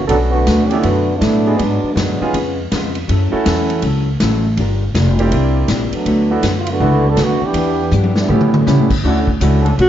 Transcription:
0.06 upright bass B1, hollow-body jazz guitar B2, trombone section F#3 B3 D4 A4, ride
0.10 hollow-body jazz guitar F#3 A3 D4, grand piano A3 B3 C#4 D4 F#4
0.30 trombone section D3 A3 B3 F#4
0.46 upright bass D2, hollow-body jazz guitar B2 F#3 A3 D4, snare, hi-hat pedal, ride
0.66 trombone section E3 A3 C#4 G4
0.71 grand piano A3 B3 C#4 D4 E4, ride
0.80 trombone section D3 A3 B3 F#4, ride
0.84 upright bass F#2, hollow-body jazz guitar B2 F#3 A3 D4
1.16 trombone section A3 B3 D4 E4
1.21 upright bass A2, hollow-body jazz guitar B2 F#3 A3 D4, snare, hi-hat pedal, ride
1.47 grand piano G#3 B3 D4 F#4 G#4
1.56 upright bass G#2, hollow-body jazz guitar G#2, trombone section F#3 G#3 B3 D4, ride
1.60 hollow-body jazz guitar F#3 B3 D4
1.83 muted upright bass stroke
1.93 upright bass F#2, trombone section D3 F#3 G#3 A#3 B3
1.97 hollow-body jazz guitar G#2 F#3 B3 D4, snare, hi-hat pedal, ride
2.21 grand piano B3 C#4 D#4 F4 G#4, muted upright bass stroke
2.33 upright bass F2, hollow-body jazz guitar C#3 G#3 B3 F4, ride
2.72 upright bass F2, hollow-body jazz guitar C#3 G#3 B3 F4, snare, hi-hat pedal, ride
2.95 ride
3.08 upright bass F#2, hollow-body jazz guitar F#3 C#4 E4 A4, ride
3.32 grand piano A3 C#4 E4 F#4 A4, muted upright bass stroke
3.45 upright bass E2, hollow-body jazz guitar F#3 C#4 E4 A4, snare, hi-hat pedal, ride
3.70 ride
3.82 upright bass C#2, hollow-body jazz guitar F#3 C#4 E4 A4, ride
4.20 upright bass A1, hollow-body jazz guitar F#3 C#4 E4 A4, snare, hi-hat pedal, ride
4.57 upright bass G1, hollow-body jazz guitar G3 D4 F4 A#4, ride
4.94 upright bass F1, hollow-body jazz guitar G3 D4 F4 A#4, snare, hi-hat pedal, ride
5.19 grand piano A#3 C4 D4 E4 G4, ride
5.31 upright bass C2, hollow-body jazz guitar C3 A#3 D4 E4, ride
5.68 upright bass A#1, hollow-body jazz guitar C3 A#3 D4 E4, snare, hi-hat pedal, ride
5.92 trombone section F#3 A3 B3 D4, muted upright bass stroke, ride
6.05 upright bass D2, hollow-body jazz guitar D3 A3 B3 F#4, ride
6.31 grand piano A3 B3 D4 E4 F#4
6.43 upright bass F#2, hollow-body jazz guitar D3 A3 B3 F#4, snare, hi-hat pedal, ride
6.60 trombone section F4
6.67 trombone section D3 B3 F#4, ride
6.71 trombone section A3
6.80 upright bass C#2, hollow-body jazz guitar D3 A3 B3 F#4, grand piano A3 B3 D4 E4 F#4
7.08 trombone section F#3 B3 D4 A4
7.16 upright bass D2, hollow-body jazz guitar D3 A3 B3 F#4, snare, hi-hat pedal, ride
7.22 trombone section D3 A3 B3 F#4
7.41 trombone section E3, muted upright bass stroke
7.45 trombone section B3 D4 G4
7.53 upright bass E2, hollow-body jazz guitar E3 B3, ride
7.57 hollow-body jazz guitar D4 G4
7.91 upright bass G2, hollow-body jazz guitar E3 B3 D4 G4, hi-hat pedal, high tom
8.04 high tom
8.16 trombone section G3 B3 D4 E4, snare
8.29 upright bass A2, hollow-body jazz guitar A2 G3 C#4 E4, trombone section E3 G3 A3 C#4, grand piano A3 B3 C#4 E4 G4, mid tom
8.41 mid tom
8.54 mid tom
8.66 hollow-body jazz guitar A2 G3 C#4 E4, upright bass C#3, grand piano A3 B3 C#4 E4 G4, snare, hi-hat pedal
8.79 upright bass A2
8.90 upright bass G2, kick, crash
9.03 upright bass D2, trombone section D3 A3 C#4 F#4, hollow-body jazz guitar D3 A3 C#4 F#4, grand piano A3 C#4 D4 E4 F#4
9.28 kick
9.40 upright bass C#2, hollow-body jazz guitar D3 A3 C#4 F#4, grand piano A3 C#4 D4 E4 F#4, hi-hat pedal, ride
9.62 trombone section D3 A3 C#4 A4, ride
9.78 upright bass B1, hollow-body jazz guitar D3 A3 C#4 F#4, alto saxophone F#4, ride

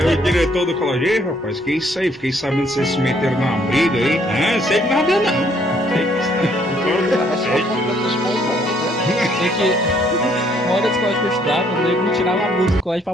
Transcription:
Already playing: clean electric guitar G#2 F#3 B3, electric slide guitar G#4, string machine B4 F#5 G#5 D#6
0.00 fingered electric bass F#1, clean electric guitar D#4, closed hi-hat
0.31 electric slide guitar F#4, kick, snare
2.51 electric slide guitar G#4
2.78 clean electric guitar F#2, electric slide guitar A4, string machine C#5 F#5
3.09 clean electric guitar A3
3.40 clean electric guitar C#4
3.71 clean electric guitar F#4
4.02 clean electric guitar E3, electric slide guitar C#5
4.33 clean electric guitar C#4
4.64 clean electric guitar A3, electric slide guitar D#5
4.95 clean electric guitar F#4
5.27 clean electric guitar F#2, electric slide guitar C#5
5.57 clean electric guitar A3
5.88 clean electric guitar C#4, electric slide guitar B4
6.19 clean electric guitar F#4, electric slide guitar B4
6.46 electric slide guitar B4
6.50 clean electric guitar E3, electric slide guitar A4
6.77 electric slide guitar G#4
6.81 clean electric guitar C#4, electric slide guitar F#4
7.12 clean electric guitar A3
7.43 clean electric guitar F#4, electric slide guitar G#4
7.74 clean electric guitar B2, electric slide guitar A4, string machine B4 F#5 D#6
8.05 clean electric guitar A3
8.36 clean electric guitar D#4
8.66 clean electric guitar F#4
8.98 clean electric guitar F#3, electric slide guitar C#5
9.28 clean electric guitar C#4
9.44 clean electric guitar D#4
9.59 clean electric guitar A3, electric slide guitar D#5
9.90 clean electric guitar F#4
10.20 clean electric guitar B2, electric slide guitar C#5
10.52 clean electric guitar A3
10.77 electric slide guitar C#5
10.83 clean electric guitar D#4, electric slide guitar B4
11.13 clean electric guitar F#4
11.44 clean electric guitar F#3, electric slide guitar A4
11.76 clean electric guitar D#4, electric slide guitar F#4
12.06 clean electric guitar A3
12.37 clean electric guitar F#4, electric slide guitar G#4
12.67 fingered electric bass F#1, overdriven electric guitar F#2 C#3 E3 A3 C#4 F#4, clean electric guitar F#2, string machine C#5, kick, ride
12.71 electric slide guitar A4

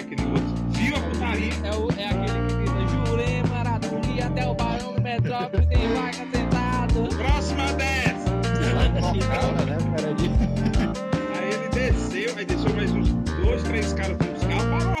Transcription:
Already playing: fm electric piano F3 A3 C4 D4
0.18 slap bass A#1, clean electric guitar C4 D4 A4, closed hi-hat
0.36 snare, closed hi-hat
0.56 closed hi-hat
0.74 clean electric guitar C4 D4 A4, closed hi-hat
0.95 slap bass D#2, closed hi-hat
1.12 fm electric piano F3 G3 A#3 D4, closed hi-hat
1.34 closed hi-hat
1.51 closed hi-hat
1.72 muted clean electric guitar stroke, closed hi-hat
1.90 muted clean electric guitar stroke, snare, closed hi-hat
2.10 slap bass A#1, tenor saxophone G3, clean electric guitar D4 F4 G4, closed hi-hat
2.27 tenor saxophone A#3, closed hi-hat
2.49 closed hi-hat
2.65 fm electric piano D#3 F3 A#3 C4, clean electric guitar C4 F4 A#4, tenor saxophone D4, closed hi-hat
2.88 slap bass G#1, snare, closed hi-hat
3.06 closed hi-hat
3.25 slap bass G#1, clean electric guitar C4 F4 A#4, closed hi-hat
3.44 snare, closed hi-hat
3.65 closed hi-hat
3.81 fm electric piano D#3 G3 A3 D5, clean electric guitar D4 D#4 G4 A4, closed hi-hat
4.03 slap bass F1, closed hi-hat
4.21 closed hi-hat
4.41 closed hi-hat
4.59 slap bass A1, closed hi-hat
4.80 muted clean electric guitar stroke, closed hi-hat
4.98 high tom
5.18 high tom
5.57 mid tom
5.73 slap bass A#1, fm electric piano F3 C4 D4, clean electric guitar C4 D4 A4 A#4, kick, closed hi-hat, crash, cabasa
5.95 closed hi-hat
6.12 closed hi-hat, cabasa
6.34 slap bass A#1, clean electric guitar C4 D4 A4 C5, closed hi-hat, cabasa
6.51 snare, closed hi-hat, cabasa
6.72 clean electric guitar C4 D4 A4 A#4, closed hi-hat
6.89 kick, closed hi-hat, cabasa
7.10 slap bass D#2, closed hi-hat, cabasa
7.27 fm electric piano F3 G3 A#3 D5, kick, closed hi-hat, cabasa
7.49 clean electric guitar D4 D#4 F4 G4, closed hi-hat
7.67 closed hi-hat, cabasa
7.87 closed hi-hat, cabasa
8.05 clean electric guitar D4 D#4 F4 G4, snare, closed hi-hat, cabasa
8.26 slap bass A#1, tenor saxophone G3, closed hi-hat
8.43 tenor saxophone A#3, closed hi-hat, cabasa
8.64 closed hi-hat, cabasa
8.81 fm electric piano D#3 F3 A#3 C4, clean electric guitar A#3 C4 F4 G#4, kick, closed hi-hat, cabasa
9.03 slap bass G#1, closed hi-hat
9.21 tenor saxophone C4, closed hi-hat, cabasa
9.41 slap bass G#1, clean electric guitar A#3 C4 F4 G#4, closed hi-hat, cabasa
9.59 snare, closed hi-hat, cabasa
9.79 clean electric guitar A#3 C4 F4 G#4, closed hi-hat
9.96 fm electric piano D#3 G3 A3 D5, clean electric guitar A3 D4 D#4 G4, closed hi-hat, cabasa
10.18 slap bass F1, closed hi-hat, cabasa
10.35 kick, closed hi-hat, cabasa
10.56 clean electric guitar A3 D4 D#4 G4, closed hi-hat
10.74 slap bass A1, kick, closed hi-hat, cabasa
10.95 tenor saxophone C4, closed hi-hat, cabasa
11.13 clean electric guitar A3 D4 D#4 G4, snare, closed hi-hat, cabasa
11.34 closed hi-hat
11.51 closed hi-hat, cabasa
11.72 slap bass C2, closed hi-hat, cabasa
11.89 slap bass A#1, fm electric piano F3 C4 D4 A4, clean electric guitar A#3 C4 D4 A4, kick, closed hi-hat, cabasa
12.11 closed hi-hat
12.28 closed hi-hat, cabasa
12.49 slap bass A#1, clean electric guitar A#3 C4 D4 A4, closed hi-hat, cabasa
12.67 snare, closed hi-hat, cabasa
12.87 clean electric guitar A#3 C4 D4 F4, closed hi-hat
13.05 kick, closed hi-hat, cabasa
13.26 slap bass D#2, closed hi-hat, cabasa
13.42 fm electric piano F3 G3 A#3 D5, kick, closed hi-hat, cabasa
13.64 clean electric guitar D4 D#4 F4 G4, closed hi-hat
13.82 closed hi-hat, cabasa
14.03 closed hi-hat, cabasa
14.20 clean electric guitar D4 D#4 F4 A4, snare, closed hi-hat, cabasa
14.41 slap bass A#1, tenor saxophone G3, closed hi-hat
14.59 tenor saxophone A#3, closed hi-hat, cabasa
14.80 closed hi-hat, cabasa

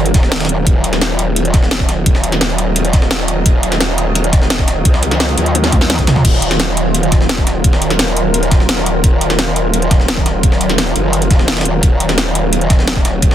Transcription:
Already playing: wobble bass F#1, synth drone D#3 F#3 F4 A#4
0.06 closed hi-hat
0.14 wobble bass D#1, kick, snare, closed hi-hat
0.23 snare
0.32 snare, closed hi-hat
0.36 snare, closed hi-hat
0.40 snare, closed hi-hat
0.45 snare, closed hi-hat
0.49 closed hi-hat
0.67 wobble bass D#1, synth drone D#5, kick, closed hi-hat
0.84 closed hi-hat
0.93 snare, closed hi-hat
1.01 snare, closed hi-hat
1.19 closed hi-hat
1.36 closed hi-hat
1.45 closed hi-hat
1.54 kick, snare, closed hi-hat
1.63 snare
1.71 snare, closed hi-hat
1.80 kick, snare
1.89 snare, closed hi-hat
2.06 wobble bass D#1, kick, closed hi-hat
2.15 snare
2.24 closed hi-hat
2.32 snare, closed hi-hat
2.41 snare, closed hi-hat
2.50 closed hi-hat
2.58 closed hi-hat
2.76 closed hi-hat
2.85 closed hi-hat
2.93 kick, snare, closed hi-hat
3.02 snare
3.11 snare, closed hi-hat
3.19 snare
3.28 closed hi-hat
3.46 wobble bass D#1, kick, closed hi-hat
3.63 closed hi-hat
3.72 snare, closed hi-hat
3.81 snare, closed hi-hat
3.98 closed hi-hat
4.15 closed hi-hat
4.24 closed hi-hat
4.33 kick, snare, closed hi-hat
4.42 snare
4.50 snare, closed hi-hat
4.59 kick, snare
4.68 snare, closed hi-hat
4.85 wobble bass C#2, kick, closed hi-hat
4.94 snare
5.03 closed hi-hat
5.11 snare, closed hi-hat
5.20 snare, closed hi-hat
5.29 closed hi-hat
5.38 wobble bass D#2, closed hi-hat
5.46 closed hi-hat
5.55 closed hi-hat, high tom
5.64 snare, closed hi-hat
5.72 kick, closed hi-hat, high tom
5.81 snare
5.90 snare, closed hi-hat, mid tom
5.99 kick, snare, closed hi-hat
6.07 snare, closed hi-hat, mid tom
6.16 snare, mid tom
6.25 wobble bass D#1, synth drone A#4, kick, closed hi-hat, crash
6.42 closed hi-hat
6.51 snare, closed hi-hat
6.60 snare, closed hi-hat
6.77 closed hi-hat
6.95 closed hi-hat
7.03 closed hi-hat
7.12 kick, snare, closed hi-hat
7.21 snare
7.29 snare, closed hi-hat
7.38 kick, snare
7.47 snare, closed hi-hat
7.64 wobble bass D#1, kick, closed hi-hat
7.73 snare
7.82 closed hi-hat
7.90 snare, closed hi-hat
7.99 snare, closed hi-hat
8.08 closed hi-hat
8.17 closed hi-hat
8.34 closed hi-hat
8.43 closed hi-hat
8.51 kick, snare, closed hi-hat
8.60 snare
8.69 snare, closed hi-hat
8.78 snare
8.86 closed hi-hat
9.04 wobble bass D#1, kick, closed hi-hat
9.21 closed hi-hat
9.30 snare, closed hi-hat
9.39 snare, closed hi-hat
9.56 closed hi-hat
9.74 closed hi-hat
9.82 closed hi-hat
9.91 kick, snare, closed hi-hat
10.00 snare
10.08 snare, closed hi-hat
10.17 kick, snare
10.26 snare, closed hi-hat
10.43 wobble bass D#1, kick, closed hi-hat
10.52 snare
10.61 closed hi-hat
10.69 snare, closed hi-hat
10.78 snare, closed hi-hat
10.87 closed hi-hat
10.96 wobble bass F#1, closed hi-hat
11.13 closed hi-hat
11.22 closed hi-hat
11.31 wobble bass D#1, kick, snare, closed hi-hat
11.39 snare
11.48 snare, closed hi-hat
11.52 snare, closed hi-hat
11.57 snare, closed hi-hat
11.61 snare, closed hi-hat
11.65 closed hi-hat
11.83 wobble bass D#1, synth drone C#5, kick, closed hi-hat
12.00 closed hi-hat
12.09 snare, closed hi-hat
12.18 snare, closed hi-hat
12.35 closed hi-hat
12.53 closed hi-hat
12.61 closed hi-hat
12.70 kick, snare, closed hi-hat
12.79 snare
12.88 snare, closed hi-hat
12.96 kick, snare
13.05 snare, closed hi-hat
13.22 wobble bass D#1, kick, closed hi-hat
13.31 snare

